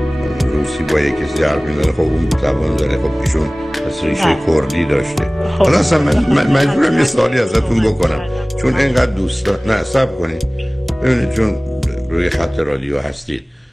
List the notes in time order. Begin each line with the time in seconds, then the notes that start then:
Already playing: C#2 E3 B3 D#4 E4 F#4 B4 D#5
0.40 kick, closed hi-hat
0.88 D#4 E4 F#4 G#4, clap, closed hi-hat
1.36 closed hi-hat
1.83 A#1, kick, closed hi-hat
2.31 B1 D3 A3 D4 E4 A4, kick, closed hi-hat
2.35 C#5
2.79 closed hi-hat
3.26 kick, closed hi-hat
3.74 D4 E4 A4 D5, clap, closed hi-hat
4.23 closed hi-hat
4.70 D#2, closed hi-hat
5.17 E2 G3 F#4 G4 A4 D5 F#5, kick, closed hi-hat
5.65 closed hi-hat
6.12 kick, closed hi-hat
6.60 F#4 G4 A4 C#5, clap, closed hi-hat
7.08 closed hi-hat
7.55 G1, kick, closed hi-hat
8.03 G#1 F#4 A#4 B4 C#5, kick, closed hi-hat
8.50 closed hi-hat
8.97 B1, kick, closed hi-hat
9.46 F#4 A#4 B4 C#5, clap, closed hi-hat
9.94 closed hi-hat
10.41 C2, closed hi-hat
10.88 C#2 E4 F#4 B4 D#5, kick, closed hi-hat
11.36 closed hi-hat
11.83 B1, kick, closed hi-hat
12.31 C#2 E4 F#4 B4 D#5, clap, closed hi-hat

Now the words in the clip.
روسی با یک کسی حرف می‌زنه خب اون زبان داره. خب ایشون پس ریشه بله. کردی داشته. خب. حالا اصلا من مجبورم یه سوالی ازتون بکنم. چون اینقدر دوست نه سب کنید. ببینید چون روی خط رادیو هستید.